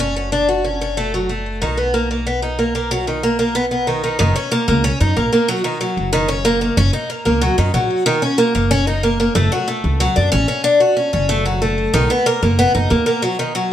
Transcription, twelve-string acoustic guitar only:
0.00 0.15 C#4 loud
0.16 0.31 C#4 medium
0.32 0.47 D4 medium
0.48 0.63 F#4 medium
0.64 0.79 C#4 medium
0.81 0.96 C#4 medium
0.97 1.12 A3 medium
1.14 1.28 F#3 medium
1.29 1.60 A3 medium
1.62 1.76 D#3 medium
1.77 1.92 B3 medium
1.94 2.09 A#3 medium
2.11 2.25 A#3 medium
2.27 2.41 B3 medium
2.42 2.57 D#4 medium
2.59 2.73 A#3 medium
2.75 2.89 A#3 medium
2.91 3.06 F#3 loud
3.07 3.22 D#3 medium
3.23 3.38 A#3 medium
3.39 3.54 A#3 medium
3.55 3.64 B3 medium
3.71 3.86 B3 medium
3.87 4.02 D#3 medium
4.04 4.18 D#3 medium
4.19 4.34 D#3 loud
4.36 4.50 C#4 medium
4.52 4.66 A#3 loud
4.68 4.83 A#3 medium
4.84 4.99 C#4 loud
5.01 5.15 D#4 medium
5.17 5.31 A#3 medium
5.33 5.47 A#3 medium
5.48 5.63 F#3 loud
5.64 5.79 D#3 medium
5.81 6.12 F#3 medium
6.13 6.28 D#3 loud
6.28 6.44 C#4 medium
6.45 6.60 A#3 loud
6.61 6.76 A#3 medium
6.77 6.92 C#4 loud
6.93 7.08 D#4 medium
7.10 7.24 A#3 medium
7.25 7.40 A#3 medium
7.41 7.57 F#3 medium
7.58 7.73 D#3 medium
7.74 8.05 F#3 medium
8.06 8.21 D#3 loud
8.22 8.37 C#4 medium
8.38 8.53 A#3 medium
8.55 8.70 A#3 medium
8.71 8.86 C#4 loud
8.87 9.02 D#4 medium
9.03 9.18 A#3 medium
9.20 9.34 A#3 medium
9.35 9.50 A3 loud
9.52 9.67 F#3 medium
9.68 9.99 A3 medium
10.00 10.15 F#3 loud
10.16 10.31 D4 medium
10.32 10.47 C#4 loud
10.48 10.63 C#4 medium
10.64 10.79 D4 loud
10.80 10.95 F#4 medium
10.97 11.12 C#4 medium
11.13 11.28 C#4 medium
11.29 11.44 A3 loud
11.46 11.60 F#3 medium
11.62 11.92 A3 medium
11.94 12.08 D#3 loud
12.10 12.25 B3 medium
12.26 12.41 A#3 loud
12.43 12.57 A#3 medium
12.59 12.73 B3 loud
12.75 12.89 D#4 medium
12.90 13.05 A#3 medium
13.06 13.21 A#3 medium
13.22 13.37 F#3 loud
13.39 13.54 D#3 medium
13.55 13.72 F#3 medium

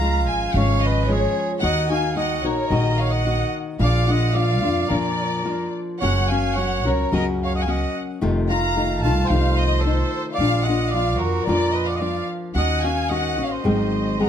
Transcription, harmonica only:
0.00 0.33 F5 medium
0.33 0.61 F5 medium
0.59 0.89 C#5 medium
0.87 1.14 B4 medium
1.13 1.52 G#4 medium
1.64 1.90 D#5 medium
1.92 2.15 F5 medium
2.17 2.48 D#5 medium
2.46 2.73 A#4 medium
2.73 3.03 A#4 medium
3.02 3.14 C#5 medium
3.12 3.54 D#5 medium
3.84 4.13 D5 medium
4.12 4.37 D#5 medium
4.35 4.91 D5 medium
4.90 5.75 A#4 medium
6.00 6.32 C#5 medium
6.31 6.58 F5 medium
6.57 6.89 C#5 medium
6.87 7.13 A#4 medium
7.14 7.26 A#4 medium
7.44 7.55 C#5 medium
7.55 7.63 D#5 medium
7.61 7.72 F5 medium
7.71 7.97 D#5 medium
8.49 9.00 F5 medium
9.03 9.28 F5 medium
9.26 9.56 C5 medium
9.56 9.83 C5 medium
9.81 10.25 A4 medium
10.35 10.66 D5 medium
10.64 10.93 D#5 medium
10.92 11.21 D5 medium
11.20 11.46 F#4 medium
11.45 11.76 A#4 medium
11.75 11.90 B4 medium
11.88 11.97 D5 medium
11.96 12.02 D#5 medium
12.00 12.29 D5 medium
12.58 12.86 D#5 medium
12.85 13.13 F5 medium
13.11 13.46 D#5 medium
13.44 13.53 C#5 soft
13.52 14.21 C5 medium
14.21 14.28 F#5 medium

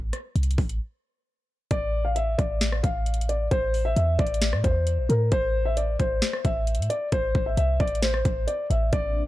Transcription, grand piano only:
1.71 2.03 D5 loud
2.05 2.14 F5 medium
2.16 2.34 E5 medium
2.38 2.81 D5 medium
2.83 3.26 F5 medium
3.29 3.47 D5 medium
3.51 3.83 C5 loud
3.85 3.94 E5 medium
3.97 4.15 E5 medium
4.19 4.61 D5 medium
4.64 5.06 C5 medium
5.10 5.28 A#4 medium
5.32 5.64 C5 loud
5.65 5.75 E5 medium
5.77 5.95 D5 medium
5.99 6.42 C5 medium
6.45 6.87 E5 medium
6.90 7.08 D5 medium
7.13 7.44 C5 loud
7.46 7.55 E5 medium
7.57 7.76 E5 medium
7.80 7.98 D5 medium
8.02 8.45 C5 medium
8.47 8.66 D5 medium
8.70 8.88 E5 medium
8.93 9.25 D5 loud

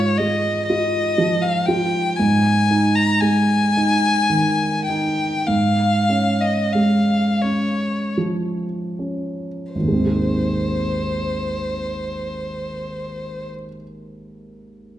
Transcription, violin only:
0.00 0.19 C#5 soft
0.17 0.66 D#5 medium
0.66 1.44 D#5 medium
1.42 1.67 F5 soft
1.66 2.18 G5 medium
2.16 2.97 G#5 medium
2.95 3.22 A#5 soft
3.20 4.86 G#5 medium
4.86 5.48 G5 soft
5.46 6.43 F5 medium
6.41 6.74 D#5 soft
6.73 7.43 F5 soft
7.42 8.16 C#5 soft
9.72 13.47 C5 soft

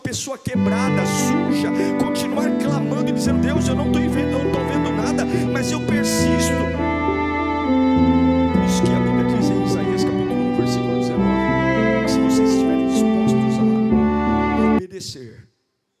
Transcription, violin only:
0.55 1.03 B4 soft
1.02 1.48 G4 soft
1.47 2.36 D4 soft
2.34 2.82 E4 soft
2.80 3.27 D4 soft
3.25 3.71 E4 soft
3.69 4.12 G4 soft
4.13 4.57 B4 soft
4.56 5.02 A4 soft
5.00 5.48 G4 soft
5.46 6.79 B4 soft
6.78 9.41 A4 soft
9.40 9.85 G4 soft
9.84 10.31 F#4 soft
10.29 11.18 G4 soft
11.19 11.62 A4 soft
11.63 12.08 C5 soft
12.06 12.53 A4 soft
12.51 13.94 G4 soft
13.95 14.79 F#4 soft

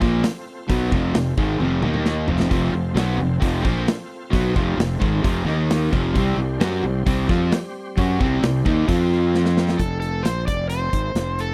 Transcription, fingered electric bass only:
0.01 0.22 A#1 medium
0.69 0.90 B1 medium
0.92 1.13 F1 loud
1.16 1.37 F1 medium
1.37 1.59 G#1 medium
1.61 1.82 F1 medium
1.82 2.25 D#2 medium
2.29 2.50 F1 medium
2.51 2.72 F1 medium
2.73 2.94 F1 medium
2.95 3.17 B1 loud
3.18 3.40 F1 medium
3.42 3.63 F1 medium
3.64 3.86 A#1 medium
4.33 4.54 B1 medium
4.56 4.77 F1 loud
4.77 4.99 F1 medium
5.01 5.23 G#1 medium
5.24 5.45 F1 medium
5.45 5.88 D#2 medium
5.93 6.14 F1 medium
6.15 6.36 C2 medium
6.37 6.59 C2 medium
6.60 6.81 F#2 loud
6.83 7.05 C2 medium
7.06 7.27 C2 medium
7.29 7.50 F2 medium
7.97 8.18 F#2 medium
8.21 8.41 C2 medium
8.43 8.64 C2 medium
8.66 8.87 D#2 medium
8.88 9.75 F2 medium
9.79 10.22 F1 medium
10.25 10.46 A#1 medium
10.48 10.90 F1 medium
10.93 11.14 G#1 medium
11.15 11.54 F1 medium

